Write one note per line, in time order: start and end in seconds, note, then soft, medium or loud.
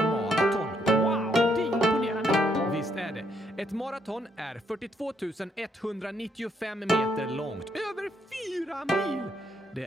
0.00 1.83 G3 medium
0.00 0.39 A3 medium
0.00 0.37 G4 loud
0.00 0.31 A4 medium
0.31 0.87 A4 medium
0.38 0.85 G3 medium
0.38 2.33 G4 medium
0.86 3.75 A2 medium
0.86 1.32 A3 medium
0.86 1.41 A4 medium
1.34 1.72 A#3 medium
1.34 1.89 A#4 medium
1.73 1.81 A#3 medium
1.81 2.27 A3 medium
1.81 2.24 A4 medium
2.24 4.15 A4 medium
2.29 2.75 D#3 medium
2.29 5.27 G3 soft
2.33 4.37 G4 medium
2.55 4.50 D4 soft
2.75 3.71 G3 medium
6.89 8.89 A3 medium
6.89 8.88 A4 medium
8.89 9.74 G3 medium
8.89 9.74 G4 medium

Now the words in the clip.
maraton. Wow, det är imponerande! Visst är det. Ett maraton är 42 195 meter långt. Över fyra mil! Det